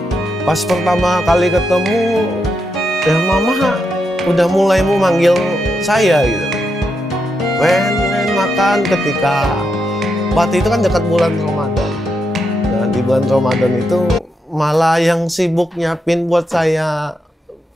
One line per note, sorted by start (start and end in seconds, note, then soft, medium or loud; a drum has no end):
0.00 0.17 C3 medium
0.00 0.10 F#3 medium
0.00 0.43 F#3 medium
0.00 0.17 A#3 medium
0.00 0.40 D#4 soft
0.00 1.57 D#4 medium
0.00 0.12 F#4 medium
0.00 0.17 A#4 medium
0.11 1.27 G#2 medium
0.11 2.44 F#3 medium
0.11 1.56 F#4 medium
0.11 0.66 D#5 medium
0.11 kick medium
0.11 shaker medium
0.26 finger snap soft
0.26 shaker soft
0.40 2.15 G#3 medium
0.40 0.97 D#4 medium
0.56 shaker soft
0.69 1.86 F#3 medium
0.69 1.27 C4 medium
0.69 1.31 D#5 medium
0.69 finger snap medium
0.69 shaker medium
0.84 shaker soft
0.98 2.15 D#4 medium
0.98 2.50 G#4 medium
0.98 kick medium
1.14 shaker medium
1.27 2.51 G#2 medium
1.27 1.85 C4 medium
1.27 2.16 G#5 medium
1.27 kick medium
1.27 shaker medium
1.43 shaker medium
1.57 2.50 C4 medium
1.57 2.46 F#4 medium
1.57 kick medium
1.72 shaker soft
1.86 2.44 F#3 medium
1.86 2.50 C4 medium
1.86 finger snap loud
1.86 shaker medium
2.00 shaker soft
2.15 2.51 G#3 medium
2.15 2.51 D#4 soft
2.15 shaker soft
2.30 shaker soft
2.44 3.60 F#3 medium
2.44 4.78 F#3 medium
2.44 3.90 F#4 medium
2.44 kick medium
2.44 shaker medium
2.59 finger snap soft
2.59 shaker soft
2.73 3.02 C#4 medium
2.73 3.32 C#4 medium
2.73 3.65 D#5 loud
2.73 shaker medium
2.88 shaker soft
3.02 3.61 A#3 medium
3.02 4.19 C#4 medium
3.02 finger snap medium
3.02 shaker medium
3.17 shaker soft
3.32 4.49 C#4 medium
3.32 4.83 A#4 medium
3.32 kick medium
3.32 shaker soft
3.47 shaker medium
3.60 4.84 F#3 medium
3.60 4.19 A#3 medium
3.60 3.92 C#5 medium
3.60 shaker medium
3.76 shaker soft
3.91 4.84 F#4 medium
3.91 4.78 F#4 medium
3.91 4.46 C#5 medium
4.05 shaker medium
4.19 4.84 A#3 medium
4.19 4.48 C#4 medium
4.19 finger snap loud
4.19 shaker medium
4.33 shaker soft
4.48 4.84 C#4 medium
4.48 shaker medium
4.63 shaker soft
4.78 5.93 C#3 medium
4.78 6.81 D#3 medium
4.78 6.23 D#4 medium
4.78 5.33 D#5 medium
4.78 kick loud
4.78 shaker medium
4.93 finger snap soft
4.93 shaker soft
5.07 6.87 C#4 medium
5.07 5.65 C#4 medium
5.22 shaker soft
5.36 6.51 G#3 medium
5.36 5.94 G#3 medium
5.36 5.92 D#5 medium
5.36 finger snap medium
5.36 shaker medium
5.51 shaker soft
5.65 6.88 C#4 medium
5.65 6.88 G#4 medium
5.65 kick medium
5.81 shaker medium
5.94 6.81 C#3 medium
5.94 6.52 G#3 medium
5.94 6.79 G#5 medium
5.94 shaker medium
6.09 shaker medium
6.23 8.56 D#4 medium
6.23 7.11 D#4 medium
6.23 kick medium
6.38 shaker soft
6.52 6.88 G#3 medium
6.52 finger snap loud
6.52 shaker medium
6.67 shaker soft
6.82 7.09 C3 medium
6.82 7.11 D#3 medium
6.82 kick loud
6.97 shaker soft
7.10 8.26 C3 medium
7.10 9.43 D#3 medium
7.10 8.56 F#4 medium
7.10 shaker medium
7.26 shaker medium
7.39 9.14 A#3 medium
7.39 7.98 C4 medium
7.39 8.29 F5 loud
7.39 shaker soft
7.55 shaker soft
7.69 8.85 F#3 medium
7.69 8.27 A#3 medium
7.69 finger snap medium
7.69 shaker medium
7.84 shaker soft
7.98 9.15 C4 medium
7.98 9.50 A#4 medium
7.98 kick medium
8.13 shaker medium
8.27 9.50 C3 medium
8.27 8.85 A#3 medium
8.27 8.71 D#5 medium
8.27 shaker medium
8.42 shaker medium
8.57 10.89 D#4 medium
8.57 9.44 F#4 medium
8.57 shaker medium
8.71 8.78 F5 medium
8.71 shaker soft
8.85 9.76 F#3 medium
8.85 9.50 A#3 medium
8.85 9.27 D#5 medium
8.85 finger snap loud
8.85 shaker medium
9.00 shaker soft
9.15 9.50 A#3 medium
9.15 9.73 C4 medium
9.29 9.45 D#5 medium
9.29 shaker soft
9.44 10.59 G#2 medium
9.44 11.76 D#3 medium
9.44 10.89 F#4 medium
9.44 11.19 C5 medium
9.44 kick loud
9.44 shaker medium
9.59 shaker medium
9.73 11.47 G#3 medium
9.73 10.02 C4 medium
9.88 shaker soft
10.02 11.18 F#3 medium
10.02 10.60 G#3 medium
10.02 finger snap medium
10.02 shaker medium
10.17 shaker soft
10.31 11.48 C4 medium
10.31 12.38 G#4 medium
10.31 kick medium
10.31 shaker soft
10.47 shaker medium
10.60 11.75 G#2 medium
10.60 11.19 G#3 medium
10.60 kick medium
10.60 shaker medium
10.76 shaker medium
10.90 12.38 C4 medium
10.90 12.09 F#4 medium
10.90 kick medium
10.90 shaker medium
11.04 shaker soft
11.19 12.09 F#3 medium
11.19 12.35 G#3 medium
11.19 finger snap loud
11.19 shaker medium
11.33 shaker soft
11.47 12.05 G#3 medium
11.47 12.06 C4 medium
11.47 shaker medium
11.63 shaker soft
11.77 12.92 G#2 medium
11.77 14.09 D#3 medium
11.77 kick loud
11.77 crash medium
11.92 finger snap soft
11.92 shaker medium
12.06 14.15 G#3 medium
12.06 12.64 C4 medium
12.21 shaker soft
12.35 13.51 F#3 medium
12.35 12.92 G#3 medium
12.35 finger snap loud
12.35 shaker medium
12.50 shaker soft
12.64 13.22 C4 medium
12.64 13.81 C4 medium
12.64 kick medium
12.64 shaker medium
12.79 shaker medium
12.93 14.16 G#2 medium
12.93 13.50 G#3 medium
12.93 shaker medium
13.08 shaker medium
13.22 13.81 C4 medium
13.22 14.10 G#4 medium
13.22 shaker medium
13.37 shaker soft
13.51 14.16 F#3 medium
13.51 13.80 G#3 medium
13.51 finger snap loud
13.51 shaker medium
13.66 shaker soft
13.81 14.19 C4 medium
13.81 shaker medium
13.96 shaker soft
14.10 14.19 A#2 medium
14.10 14.19 F3 medium
14.10 14.19 A#4 medium
14.10 14.19 F5 medium
14.10 kick loud
14.10 crash loud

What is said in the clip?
pas pertama kali ketemu ya mama udah mulai mau manggil saya gitu loh Wen, Wen makan ketika waktu itu kan dekat bulan Ramadan. Nah di bulan Ramadan itu malah yang sibuk nyiapin buat saya